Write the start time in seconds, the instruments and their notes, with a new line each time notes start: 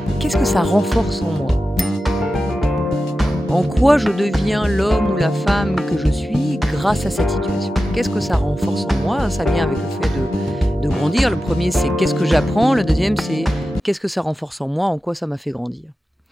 Already playing: clav G3 D4 F4 A#4, tonewheel organ G3 D4 F4 A#4
0.06 fingered electric bass F#1, snare, open hi-hat, high conga, low conga
0.22 closed hi-hat
0.33 fingered electric bass G1, clav G3 D4 F4 A4, kick, closed hi-hat
0.43 clav A#4
0.50 high conga
0.63 fingered electric bass G2, open hi-hat
0.79 closed hi-hat
0.92 fingered electric bass G1, kick, snare, clap, closed hi-hat, tambourine, muted conga, high conga
1.07 muted conga, high conga
1.21 fingered electric bass G2, open hi-hat
1.36 closed hi-hat, low conga
1.49 fingered electric bass G1, kick, closed hi-hat
1.77 fingered electric bass G2, open hi-hat, high conga
1.94 closed hi-hat
2.06 fingered electric bass G2, clav F4 A#4 D5, kick, snare, clap, closed hi-hat, tambourine
2.21 clav A4 F5, muted conga, low conga
2.34 fingered electric bass C#2, clav A#4 G5, open hi-hat, high conga, low conga
2.49 clav F4 D5, closed hi-hat
2.61 fingered electric bass D2, clav D3 D4 F4 C5, tonewheel organ D3 A3 C4, kick, closed hi-hat, muted conga
2.78 high conga
2.91 fingered electric bass D3, open hi-hat
3.07 closed hi-hat
3.19 fingered electric bass D2, kick, snare, clap, closed hi-hat, tambourine, high conga
3.34 high conga
3.48 fingered electric bass D3, open hi-hat
3.63 closed hi-hat, low conga
3.77 fingered electric bass D2, kick, closed hi-hat
3.91 muted conga
4.05 fingered electric bass D3, open hi-hat, high conga
4.22 closed hi-hat
4.34 fingered electric bass D3, kick, snare, clap, closed hi-hat, tambourine, muted conga
4.48 muted conga, low conga
4.62 fingered electric bass C#2, snare, open hi-hat, high conga, low conga
4.78 closed hi-hat
4.89 fingered electric bass D2, clav D3 D4 F4 C5, kick, closed hi-hat, muted conga
5.05 muted conga, high conga
5.19 fingered electric bass D3, open hi-hat
5.35 closed hi-hat
5.48 fingered electric bass D2, kick, snare, clap, closed hi-hat, tambourine, high conga
5.62 muted conga, high conga
5.77 fingered electric bass D3, open hi-hat
5.91 closed hi-hat, low conga
6.05 fingered electric bass D2, kick, closed hi-hat, muted conga
6.34 fingered electric bass D3, open hi-hat, high conga
6.51 closed hi-hat
6.62 fingered electric bass D3, kick, snare, clap, closed hi-hat, tambourine
6.77 low conga
6.90 fingered electric bass F#1, open hi-hat, high conga, low conga
7.07 closed hi-hat
7.18 fingered electric bass G1, clav G3 D4 F4 A#4, tonewheel organ G3 D4 A#4, kick, closed hi-hat, muted conga
7.34 high conga
7.48 fingered electric bass G2, open hi-hat
7.63 closed hi-hat
7.76 fingered electric bass G1, kick, snare, clap, closed hi-hat, tambourine, muted conga, high conga
7.91 muted conga, high conga
8.05 fingered electric bass G2, open hi-hat
8.20 closed hi-hat, low conga
8.33 fingered electric bass G1, kick, closed hi-hat, muted conga
8.62 fingered electric bass G2, open hi-hat, high conga
8.78 closed hi-hat
8.90 fingered electric bass G2, kick, snare, clap, closed hi-hat, tambourine
9.05 muted conga, low conga
9.19 fingered electric bass F#1, open hi-hat, high conga, low conga
9.34 closed hi-hat
9.46 fingered electric bass G1, clav G3 D4 F4 A#4, kick, closed hi-hat
9.62 high conga
9.75 fingered electric bass G2, open hi-hat
9.91 closed hi-hat
10.03 fingered electric bass G1, kick, snare, clap, closed hi-hat, tambourine, muted conga, high conga
10.19 muted conga, high conga
10.32 fingered electric bass G2, open hi-hat
10.47 closed hi-hat, low conga
10.61 fingered electric bass G1, kick, closed hi-hat
10.90 fingered electric bass G2, open hi-hat, high conga
11.06 closed hi-hat
11.18 fingered electric bass G2, kick, snare, clap, closed hi-hat, tambourine, muted conga
11.33 muted conga, low conga
11.47 fingered electric bass C#2, snare, open hi-hat, high conga, low conga
11.62 closed hi-hat
11.74 fingered electric bass D2, clav D3 D4 F4 C5, tonewheel organ D3 A3 C4 F4, kick, closed hi-hat
11.90 muted conga, high conga
12.03 fingered electric bass D3, open hi-hat
12.19 closed hi-hat
12.31 fingered electric bass D2, kick, snare, clap, closed hi-hat, tambourine, muted conga, high conga
12.47 muted conga, high conga
12.60 fingered electric bass D3, open hi-hat
12.75 closed hi-hat, low conga
12.89 fingered electric bass D2, kick, closed hi-hat
13.05 muted conga
13.18 fingered electric bass D3, open hi-hat, high conga
13.34 closed hi-hat
13.46 fingered electric bass D3, kick, snare, clap, closed hi-hat, tambourine
13.62 low conga
13.75 fingered electric bass C#2, snare, open hi-hat, high conga, low conga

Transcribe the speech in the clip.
qu'est-ce que ça renforce en moi? En quoi je deviens l'homme ou la femme que je suis grâce à cette situation? Qu'est-ce que ça renforce en moi? Ça vient avec le fait de, de grandir. Le premier, c'est qu'est-ce que j'apprends? Le deuxième, c'est qu'est-ce que ça renforce en moi, en quoi ça m'a fait grandir?